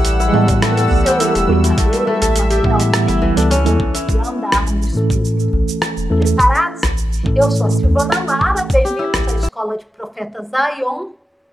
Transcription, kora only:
0.00 0.33 A3 medium
0.00 0.19 E4 medium
0.00 1.04 G4 medium
0.00 0.65 A4 medium
0.20 1.20 E4 medium
0.34 0.62 A3 medium
0.63 1.78 A3 medium
0.78 2.10 A4 medium
1.06 2.48 G4 medium
1.20 1.64 E4 medium
1.64 2.64 E4 medium
1.78 2.07 A3 medium
2.07 4.07 A3 medium
2.22 3.54 A4 medium
2.50 3.92 G4 medium
2.64 3.08 E4 medium
3.08 3.94 E4 medium
3.22 3.64 E3 medium
3.37 3.57 D4 medium
3.51 5.24 C#4 loud
3.66 4.14 E3 medium
3.95 5.51 E4 medium
8.85 9.49 G4 medium
8.99 9.42 E4 medium
9.43 9.49 E4 medium

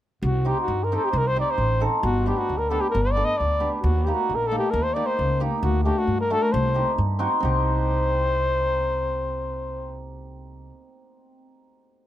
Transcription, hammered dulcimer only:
0.45 0.57 C4 soft
0.45 0.57 D#4 medium
0.45 0.57 G4 medium
0.92 1.03 C4 soft
0.92 1.03 D#4 medium
0.92 1.03 G4 medium
1.36 1.47 C4 soft
1.36 1.48 D#4 soft
1.36 1.48 G4 medium
1.80 1.92 C4 soft
1.80 1.93 D#4 medium
1.80 1.93 A4 medium
2.26 2.38 B3 soft
2.26 2.38 D4 soft
2.26 2.38 G4 medium
2.71 2.82 B3 medium
2.71 2.83 D4 medium
2.71 2.83 G4 medium
3.16 3.27 B3 soft
3.16 3.27 D4 soft
3.16 3.28 A4 medium
3.60 3.72 B3 medium
3.60 3.72 D4 soft
3.60 3.72 G4 medium
4.07 4.18 A#3 soft
4.07 4.18 D#4 soft
4.07 4.18 G4 soft
4.51 4.62 A#3 medium
4.51 4.63 D#4 medium
4.51 4.63 A4 medium
4.96 5.07 A#3 soft
4.96 5.07 D#4 soft
4.96 5.07 G4 medium
5.40 5.51 A#3 medium
5.40 5.52 D#4 medium
5.40 5.52 G4 medium
5.85 5.96 A3 medium
5.85 5.97 D4 soft
5.85 5.97 F#4 medium
6.30 6.41 A3 medium
6.30 6.42 D4 soft
6.30 6.42 F#4 medium
6.74 6.86 C4 soft
6.74 6.86 D#4 soft
6.74 6.87 G4 medium
7.19 7.31 C4 medium
7.19 7.31 D#4 medium
7.19 7.31 F#4 medium
7.40 11.40 C4 medium
7.40 11.03 D#4 medium
7.45 10.70 G4 medium

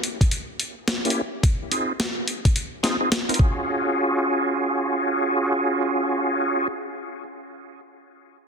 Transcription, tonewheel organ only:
1.05 1.21 A#3 medium
1.05 1.21 C#4 medium
1.05 1.21 E4 medium
1.05 1.21 G4 medium
1.71 1.93 C4 medium
1.71 1.93 D#4 medium
1.71 1.93 F4 medium
1.71 1.93 G#4 medium
2.83 2.97 C4 medium
2.83 2.97 D#4 medium
2.83 2.97 F4 medium
2.83 2.97 G#4 medium
3.01 3.10 C4 medium
3.01 3.10 D#4 medium
3.01 3.10 F4 medium
3.01 3.10 G#4 loud
3.29 3.39 C4 medium
3.29 3.39 D#4 medium
3.29 3.38 F4 medium
3.29 3.39 A#4 loud
3.39 6.68 C#4 medium
3.39 6.68 F4 medium
3.39 6.68 F#4 medium
3.39 6.68 G#4 medium

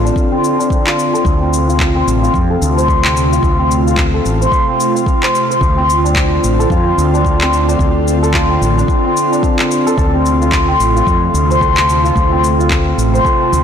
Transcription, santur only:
0.00 0.31 C4 medium
0.00 0.86 F4 medium
0.00 1.13 A4 medium
0.04 0.58 D4 medium
0.32 1.40 C4 medium
0.59 4.32 D4 medium
0.86 1.68 F4 medium
1.13 2.50 A4 medium
1.40 1.95 C4 medium
1.68 2.22 F4 medium
1.95 3.04 C4 loud
2.23 3.31 F4 medium
2.50 4.13 A4 medium
2.77 4.40 C5 medium
3.04 3.58 C4 medium
3.32 3.86 F4 medium
3.59 4.67 C4 medium
3.86 6.70 F4 medium
4.14 6.59 A4 medium
4.41 5.22 C5 medium
4.68 5.77 C4 medium
4.95 6.69 C6 medium
5.23 5.50 C5 medium
5.50 8.14 C5 medium
5.77 6.86 C4 medium
6.04 7.13 D4 medium
6.59 8.22 A4 medium
6.70 8.34 F4 medium
6.86 7.40 C4 medium
7.14 7.68 D4 medium
7.41 8.50 C4 medium
7.68 8.77 D4 medium
8.23 9.86 A4 medium
8.34 10.41 F4 medium
8.50 9.04 C4 medium
8.77 9.31 D4 medium
9.05 10.13 C4 medium
9.32 13.05 D4 medium
9.86 9.97 A4 loud
9.98 11.61 A4 medium
10.14 10.67 C4 medium
10.41 10.95 F4 medium
10.68 11.77 C4 medium
10.95 12.04 F4 medium
11.50 13.13 C5 loud
11.61 13.25 A4 medium
11.78 12.32 C4 medium
12.04 12.59 F4 medium
12.32 13.41 C4 medium
12.59 13.64 F4 medium
13.14 13.64 C5 medium
13.25 13.64 A4 medium
13.41 13.64 C4 medium

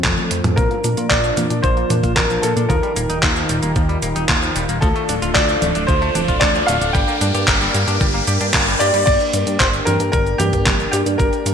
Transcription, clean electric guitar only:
0.57 0.62 F3 medium
0.71 0.79 A#3 medium
0.84 0.89 D4 medium
0.97 1.05 F4 medium
1.11 1.19 A#4 medium
1.24 1.36 F3 medium
1.37 1.45 A#3 medium
1.51 1.59 D4 medium
1.64 1.69 F3 medium
1.77 1.85 A#3 medium
1.90 1.95 D4 medium
2.03 2.11 F4 medium
2.17 2.25 A#4 medium
2.30 2.42 F3 medium
2.43 2.51 A#3 medium
2.56 2.65 D4 medium
2.70 2.75 F3 medium
2.83 2.91 G3 medium
2.96 3.01 A#3 medium
3.10 3.18 D#4 medium
3.23 3.31 F4 medium
3.36 3.48 F3 medium
3.49 3.57 G3 medium
3.63 3.71 A#3 medium
3.76 3.81 F3 medium
3.89 3.97 G3 medium
4.02 4.07 A#3 medium
4.16 4.24 D#4 medium
4.29 4.37 F4 medium
4.42 4.54 F3 medium
4.56 4.64 G3 medium
4.69 4.77 A#3 medium
4.82 4.87 F3 medium
4.96 5.04 A3 medium
5.09 5.14 D4 medium
5.22 5.30 F4 medium
5.36 5.43 A4 medium
5.49 5.61 F3 medium
5.62 5.70 A3 medium
5.75 5.83 D4 medium
5.89 5.93 F3 medium
6.02 6.10 A3 medium
6.15 6.20 D4 medium
6.29 6.36 F4 medium
6.42 6.50 A4 medium
6.55 6.67 F3 medium
6.68 6.76 A3 medium
6.82 6.90 D4 medium
6.95 7.00 G3 medium
7.08 7.16 A#3 medium
7.21 7.26 D4 medium
7.35 7.43 G4 medium
7.48 7.56 A#4 medium
7.61 7.73 G3 medium
7.74 7.82 A#3 medium
7.88 7.96 D4 medium
8.01 8.06 G3 medium
8.14 8.22 A#3 medium
8.28 8.32 G4 medium
8.41 8.46 D4 medium
8.54 8.66 A#3 medium
8.67 8.79 G3 medium
8.81 8.85 G4 loud
8.94 9.02 G3 medium

